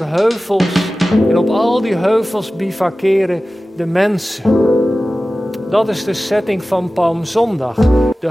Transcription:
Already playing: F#3 A3 B3 D5
0.18 closed hi-hat
0.31 closed hi-hat
0.60 snare
0.76 snare, closed hi-hat
1.00 snare, closed hi-hat
1.11 A3 B3
1.18 C4 E4 G4
1.25 B4
4.45 A3 C4
4.52 E4 G4
4.58 A4
4.65 B4
7.78 A3 B3
7.82 D4, kick, closed hi-hat
7.88 F#4 B4

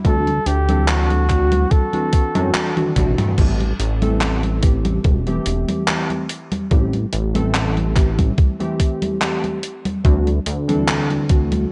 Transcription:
0.04 D2 E3 C4 D4 F#4 A4, kick, closed hi-hat, high conga
0.27 closed hi-hat, high conga
0.46 D2 G4, closed hi-hat
0.68 E3 C4 D4 A4, closed hi-hat, high conga
0.88 F#4, clap, closed hi-hat, high conga
1.10 closed hi-hat, high conga
1.29 E3 C4 D4 F#4, kick, clap, closed hi-hat
1.52 closed hi-hat, high conga
1.71 A4, kick, closed hi-hat, high conga
1.92 E3 C4 D4 F#4, closed hi-hat, high conga
2.13 kick, closed hi-hat
2.34 F#2 E3 C4 D4 F#4, closed hi-hat, high conga
2.54 clap, closed hi-hat, high conga
2.75 E3 C4 D4 F#4, closed hi-hat, high tom, high conga
2.95 A1 E3 C4 D4 F#4, kick, closed hi-hat, mid tom
3.18 closed hi-hat, mid tom, high conga
3.37 A1 E3 A3 C4 G4, kick, closed hi-hat, crash, high conga
3.60 closed hi-hat, high conga
3.80 A1, closed hi-hat
4.01 E3 A3 C4 A4, closed hi-hat, high conga
4.21 clap, closed hi-hat, high conga
4.43 closed hi-hat, high conga
4.62 E3 A3 C4 G4, kick, closed hi-hat
4.85 closed hi-hat, high conga
5.04 E1, kick, closed hi-hat, high conga
5.26 E3 A3 C4 G4, closed hi-hat, high conga
5.46 E1, closed hi-hat
5.69 closed hi-hat, high conga
5.87 E3 A3 C4 G4, clap, closed hi-hat, high conga
6.10 closed hi-hat, high conga
6.29 closed hi-hat
6.52 closed hi-hat, high conga
6.70 A1 E3 A3 C4 G4, kick, closed hi-hat, high conga
6.93 closed hi-hat, high conga
7.13 A1, closed hi-hat
7.34 E3 A3 C4 A4, closed hi-hat, high conga
7.55 clap, closed hi-hat, high conga
7.77 closed hi-hat, high conga
7.95 E3 A3 C4 G4, kick, clap, closed hi-hat
8.19 kick, closed hi-hat, high conga
8.38 kick, closed hi-hat, high conga
8.59 E3 A3 C4 G4, closed hi-hat, high conga
8.80 kick, closed hi-hat
9.02 closed hi-hat, high conga
9.20 E3 A3 C4 G4, clap, closed hi-hat, high conga
9.44 closed hi-hat, high conga
9.63 closed hi-hat
9.85 closed hi-hat, high conga
10.04 D2 E3 C4 D4 F#4, kick, closed hi-hat, high conga
10.27 closed hi-hat, high conga
10.46 D2, closed hi-hat
10.67 E3 C4 D4 A4, closed hi-hat, high conga
10.88 clap, closed hi-hat, high conga
11.10 closed hi-hat, high conga
11.29 E3 C4 D4 F#4, kick, closed hi-hat
11.52 closed hi-hat, high conga

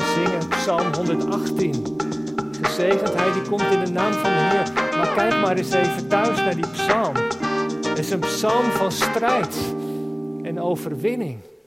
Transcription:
Already playing: A#3 D4 D#4 G4
0.00 F2 G3 D#4 A#4, shaker
0.14 high conga, shaker
0.26 kick, cross-stick, open hi-hat, shaker
0.41 F2, mid tom, shaker
0.52 C4 G#4 C5, cross-stick, clap, high conga, shaker
0.67 shaker
0.78 A#3 G4 D5, cross-stick, high conga, low conga, shaker
0.93 cross-stick, mid tom, shaker
1.03 D#2 A#3 D4 D#4, shaker
1.08 F#4
1.15 G4
1.20 high conga, shaker
1.32 high conga, shaker
1.46 shaker
1.58 kick, low conga, shaker
1.73 high conga, shaker
1.85 kick, shaker
2.00 D#2, cross-stick, high conga, shaker
2.12 kick, shaker
2.27 high conga, shaker
2.38 D2, kick, cross-stick, shaker
2.54 shaker
2.65 A#4 D#5, cross-stick, clap, high conga, shaker
2.79 G4 D5, shaker
2.91 G4 C5, cross-stick, high conga, low conga, shaker
3.06 F4 A#4, cross-stick, mid tom, shaker
3.16 C2 D#3 A#3 C4 D#4 G4, kick, shaker
3.21 F4
3.27 G4
3.33 shaker
3.45 high conga, shaker
3.58 A#1 G3 D#4 G4 A#4, shaker
3.71 low conga, shaker
3.86 high conga, shaker
3.98 C2 G3 D#4 A#4, kick, shaker
4.12 high conga, shaker
4.24 D#2 G3 D#4 G4 A#4, kick, shaker
4.39 high conga, shaker
4.51 kick, cross-stick, open hi-hat, shaker
4.65 D#2, mid tom, shaker
4.77 G3 D#4 C5, cross-stick, clap, high conga, shaker
4.92 D#4, shaker
5.03 C4 A#4 D#5, cross-stick, high conga, low conga, shaker
5.18 F4, cross-stick, mid tom, shaker
5.28 C2 D#3 A#3 C4 D#4, shaker
5.33 G4
5.46 shaker
5.57 high conga, shaker
5.71 G4, shaker
5.83 kick, low conga, shaker
5.98 high conga, shaker
6.10 D#4, shaker
6.25 C2, high conga, shaker
6.37 G4, kick, shaker
6.51 high conga, shaker
6.63 A#1, kick, cross-stick, open hi-hat, shaker
6.78 G4, mid tom, shaker
6.89 cross-stick, clap, high conga, shaker
7.04 shaker
7.16 A#4, cross-stick, high conga, low conga, shaker
7.31 cross-stick, mid tom, shaker
7.40 D#2 D#3 A#3 D4 D#4 G4, kick, shaker
7.45 G4
7.58 shaker
7.69 high conga, shaker
7.83 A#1 G3 D#4 A#4, shaker
7.96 low conga, shaker
8.10 high conga, shaker
8.23 C2 G3 D#4 A#4, kick, shaker
8.37 high conga, shaker
8.49 D2 G3 D#4 A#4, kick, shaker
8.64 high conga, shaker
8.76 kick, cross-stick, open hi-hat, shaker
8.90 D2, mid tom, shaker
9.02 C4 G#4 C5, cross-stick, clap, high conga, shaker
9.17 shaker
9.28 A#3 G4 D5, cross-stick, high conga, low conga, shaker
9.43 cross-stick, mid tom, shaker
9.53 D#3 A#3 D4
9.58 G4

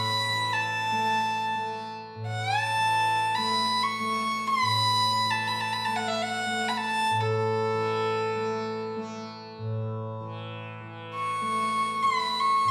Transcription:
Already playing: A2 E3 A3 B5
0.29 E3
0.53 A5
0.92 A3
1.55 A3
2.15 A2
2.27 F#5
2.60 A5
2.77 E3
3.35 A3 B5
3.83 C#6
4.00 A3
4.48 C6
4.62 A2 B5
5.25 E3
5.30 A5
5.47 B5
5.60 A5
5.73 B5
5.85 A3 A5
5.96 F#5
6.08 E5
6.22 F#5
6.46 A3
6.68 B5
6.77 A5
7.11 A2
7.20 A4
7.74 E3
8.35 A3
8.96 A3
9.58 A2
10.21 E3
10.81 E3
11.15 C#6
11.42 A3
12.02 A3 C6
12.17 B5
12.40 C#6
12.65 A2

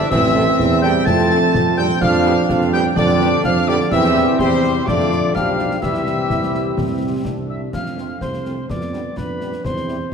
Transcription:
0.10 A1 E3 C4 E5 E6, concert bass drum, snare, crash
0.24 snare
0.34 C4 E4 A4, snare
0.59 E2, concert bass drum, snare
0.72 snare
0.82 G3 C4 E4 A4 G5 G6, snare
1.05 F2 A3 A5 A6, concert bass drum, snare
1.18 snare
1.30 C4 D4 A4, snare
1.54 F2, concert bass drum, snare
1.77 G3 C4 D4 A4 G5 G6, snare
1.90 snare
2.01 F2 F3 D4 F5 F6, concert bass drum, snare, crash
2.13 snare
2.24 B3 D4 G4, snare
2.49 F2, concert bass drum, snare
2.61 snare
2.72 G3 B3 D4 G4 G5 G6, snare
2.96 F2 D3 D4 D5 D6, concert bass drum, snare
3.08 snare
3.19 B3 D4 G4, snare
3.44 F2 F3 F5 F6, concert bass drum, snare
3.68 D3 B3 D4 G4 D5 D6, snare
3.80 snare
3.91 E2 E3 G3 C4 G4 E5 E6, concert bass drum, snare, crash
4.04 snare
4.16 snare
4.38 E2 C3 G3 C4 G4 C5 C6, concert bass drum, snare
4.51 snare
4.64 snare
4.86 F2 D3 A3 C4 D4 F4 D5 D6, concert bass drum, snare
5.00 snare
5.11 snare
5.34 B1 F3 G3 D4 G4 F5 F6, concert bass drum, snare
5.59 snare
5.71 snare
5.81 C2 E3 G3 C4 E4 G4 E5 E6, concert bass drum, snare, crash
5.94 snare
6.06 snare
6.30 C2 E4, concert bass drum, snare
6.42 snare
6.54 snare
6.77 C2 C4, concert bass drum, snare
7.24 C2 D4, concert bass drum, snare
7.50 E5 E6
7.73 F2 A3 C4 D4 F5 F6, concert bass drum, snare, crash
7.86 snare
7.97 A3 C4 F4, snare
8.20 C2 C4 C5 C6, concert bass drum, snare
8.33 snare
8.45 A3 C4 F4, snare
8.69 F2 G3 B3 D5 D6, concert bass drum, snare
8.81 snare
8.92 G3 B3 D4 G4, snare
9.16 F2 D4 B4 B5, concert bass drum, snare
9.40 G3 B3 D4 G4, snare
9.52 snare
9.64 E2 G3 C4 C5 C6, concert bass drum, snare
9.76 snare
9.88 G3 C4 E4 G4, snare

